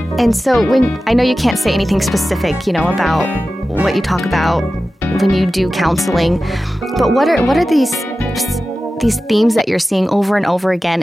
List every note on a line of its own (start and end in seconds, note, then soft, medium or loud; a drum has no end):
0.00 0.18 E2 medium
0.11 0.27 F#3 medium
0.11 0.25 G#3 medium
0.11 0.24 D#4 medium
0.26 0.37 B1 medium
0.26 0.31 G#3 soft
0.26 0.31 D#4 soft
0.39 muted fingered electric bass stroke soft
0.54 0.65 D#2 medium
0.54 0.74 G#3 medium
0.54 0.74 D#4 medium
0.54 0.74 F#4 medium
0.66 0.83 F#3 medium
0.66 0.83 G#3 medium
0.66 0.83 D#4 medium
0.82 0.93 D#2 medium
0.82 0.95 G#3 soft
0.82 0.95 D#4 medium
0.82 0.94 F#4 medium
0.95 1.01 G#3 soft
0.95 1.01 D#4 soft
1.10 1.21 B1 medium
1.10 1.24 E3 medium
1.23 1.39 F#3 medium
1.23 1.39 G#3 medium
1.23 1.39 D#4 medium
1.38 1.49 D#2 medium
1.51 1.69 G#3 medium
1.51 1.69 D#4 medium
1.51 1.69 F#4 loud
1.66 1.77 D#2 medium
1.66 1.80 F#3 medium
1.66 1.80 G#3 medium
1.66 1.81 D#4 medium
1.79 1.91 B1 medium
1.79 1.95 E3 medium
1.93 2.07 C#2 medium
1.93 2.08 F#3 medium
1.93 2.08 G#3 medium
1.93 2.08 D#4 medium
2.07 2.42 D#2 loud
2.07 2.23 D#3 medium
2.07 2.25 G3 medium
2.07 2.25 C#4 medium
2.07 2.25 F#4 loud
2.35 2.51 G3 medium
2.35 2.49 C#4 medium
2.35 2.49 F#4 loud
2.50 2.61 A#1 medium
2.50 2.55 C#4 soft
2.50 2.58 C#4 medium
2.50 2.55 F#4 soft
2.50 2.58 G4 medium
2.50 2.58 A#4 medium
2.50 2.58 C#5 medium
2.64 muted fingered electric bass stroke soft
2.78 2.89 C#2 medium
2.78 2.94 G3 medium
2.78 2.89 A#3 medium
2.78 2.94 C#4 medium
2.78 2.94 F#4 medium
2.78 2.89 G4 medium
2.78 2.89 A#4 medium
2.90 3.07 G3 medium
2.90 3.07 C#4 medium
2.90 3.00 C#4 medium
2.90 3.07 F#4 loud
2.90 3.00 G4 medium
2.90 3.00 A#4 medium
2.90 3.00 C#5 medium
3.06 3.17 D#2 medium
3.06 3.18 G3 medium
3.06 3.19 C#4 medium
3.06 3.18 G4 medium
3.19 3.37 G3 medium
3.19 3.25 C#4 soft
3.19 3.37 C#4 medium
3.19 3.42 D#4 medium
3.19 3.25 F#4 soft
3.19 3.42 G4 loud
3.19 3.37 G4 medium
3.19 3.42 A#4 medium
3.19 3.42 D#5 loud
3.34 3.45 A#1 medium
3.34 3.48 D#3 medium
3.47 3.63 G3 medium
3.47 3.63 C#4 medium
3.47 3.63 F#4 medium
3.63 3.73 C#2 medium
3.75 3.88 D#2 medium
3.75 3.98 C#4 loud
3.75 3.98 G4 loud
3.75 3.98 A#4 loud
3.75 3.98 C#5 loud
3.90 4.04 G3 medium
3.90 4.04 C#4 medium
3.90 4.04 F#4 medium
4.04 4.16 C#2 medium
4.18 4.30 D#3 medium
4.18 4.30 G3 medium
4.18 4.31 C#4 medium
4.18 4.32 F#4 medium
4.31 4.66 D#2 loud
4.31 4.47 D#3 medium
4.31 4.49 G3 medium
4.31 4.49 C#4 loud
4.31 4.49 G4 medium
4.59 4.74 G3 medium
4.59 4.72 C#4 medium
4.59 4.72 F#4 loud
4.73 4.84 A#1 medium
4.73 4.79 C#4 soft
4.73 4.79 F#4 soft
4.87 muted fingered electric bass stroke medium
5.02 5.12 D#2 medium
5.02 5.18 G3 medium
5.02 5.18 C#4 medium
5.02 5.17 F#4 medium
5.14 5.30 G3 medium
5.14 5.30 C#4 medium
5.14 5.30 F#4 loud
5.29 5.40 D#2 medium
5.29 5.42 G3 soft
5.29 5.42 C#4 medium
5.29 5.41 F#4 medium
5.43 5.48 C#4 soft
5.43 5.49 F#4 soft
5.57 5.68 A#1 medium
5.57 5.71 D#3 medium
5.70 5.86 G3 medium
5.70 5.86 C#4 medium
5.70 5.86 F#4 medium
5.86 5.96 D#2 medium
5.98 6.15 G3 medium
5.98 6.16 C#4 medium
5.98 6.16 F#4 medium
6.13 6.24 D#2 medium
6.13 6.27 G3 medium
6.13 6.27 C#4 medium
6.13 6.27 F#4 medium
6.26 6.38 F1 loud
6.26 6.42 D#3 medium
6.41 6.51 F#1 medium
6.41 6.55 G3 medium
6.41 6.55 C#4 medium
6.41 6.55 F#4 medium
6.54 6.76 G#1 loud
6.81 8.99 A#3 medium
6.81 8.47 B3 soft
6.81 7.36 F#4 medium
6.81 7.39 G#4 loud
6.96 7.07 B1 medium
7.37 7.60 B1 medium
7.37 7.58 B3 medium
7.37 7.66 F#4 loud
7.37 7.58 F#4 medium
7.37 7.58 A#4 medium
7.65 7.94 D#4 medium
7.92 8.09 B3 medium
7.92 8.08 C#4 medium
7.92 8.10 F#4 medium
7.92 8.10 A#4 loud
8.07 8.13 D4 medium
8.20 8.32 G#1 medium
8.20 8.34 B3 medium
8.20 8.46 C#4 medium
8.20 8.34 F#4 medium
8.20 8.34 B4 medium
8.35 8.51 B3 medium
8.35 8.51 F#4 medium
8.35 8.51 A#4 medium
8.48 8.60 F#1 medium
8.48 8.63 B3 medium
8.62 8.76 C#4 medium
8.76 9.04 D#4 loud
9.03 9.15 G#1 medium
9.03 9.19 B3 medium
9.18 9.31 C#4 medium
9.31 9.60 D#4 medium